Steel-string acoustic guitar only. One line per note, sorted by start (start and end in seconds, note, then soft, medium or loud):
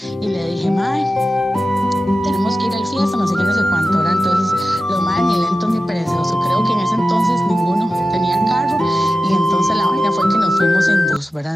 0.00 1.49 C3 medium
0.00 0.62 G3 medium
0.00 1.50 E4 medium
0.00 0.24 G4 medium
0.00 1.15 C5 medium
0.26 1.50 G4 medium
0.63 2.06 G3 medium
1.16 1.50 C5 medium
1.54 3.35 G2 medium
1.54 1.80 B3 medium
1.54 2.25 D4 medium
1.54 2.71 B4 medium
1.82 2.45 B3 medium
2.07 2.97 G3 medium
2.27 3.36 D4 medium
2.46 4.24 D3 medium
2.46 3.36 B3 medium
2.72 3.36 B4 medium
2.98 3.88 G3 medium
3.37 5.18 G2 medium
3.37 3.62 B3 medium
3.37 4.07 D4 medium
3.37 4.52 B4 medium
3.63 4.26 B3 medium
3.89 5.18 G3 medium
4.09 5.17 D4 medium
4.25 4.77 D3 medium
4.25 5.17 B3 medium
4.53 5.12 B4 medium
4.78 4.96 D3 medium
4.97 5.16 E3 medium
5.16 6.96 F3 medium
5.16 5.42 F4 medium
5.16 5.87 A4 medium
5.43 6.06 F4 medium
5.67 6.56 A3 medium
5.89 6.31 A4 medium
6.06 6.97 C3 medium
6.06 6.97 F4 medium
6.32 6.97 A4 medium
6.58 7.47 A3 medium
6.97 8.74 F3 medium
6.97 7.22 F4 medium
6.97 7.69 A4 medium
7.23 7.88 F4 medium
7.49 8.40 A3 medium
7.71 8.15 A4 medium
7.90 8.75 C3 medium
7.90 8.76 F4 medium
8.16 8.75 A4 medium
8.41 8.75 A3 medium
8.79 9.68 E3 medium
8.79 9.05 E4 medium
8.79 9.49 G4 medium
8.79 9.97 C5 medium
9.06 9.70 E4 medium
9.29 10.21 G3 medium
9.50 10.60 G4 medium
9.70 10.59 E3 medium
9.70 10.59 E4 medium
9.97 10.62 C5 medium
10.23 11.09 G3 medium
10.60 11.16 E3 medium
10.60 10.86 E4 medium
10.60 11.16 G4 medium
10.60 11.16 C5 medium
10.87 11.16 E4 medium
11.11 11.16 G3 medium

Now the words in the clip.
y le dije, mae, tenemos que ir al fiesta, no sé qué, no sé cuánto, era. Entonces, los más ni lentos ni perezosos. Creo que en ese entonces ninguno tenía carro y entonces la vaina fue que nos fuimos en bus, ¿verdad?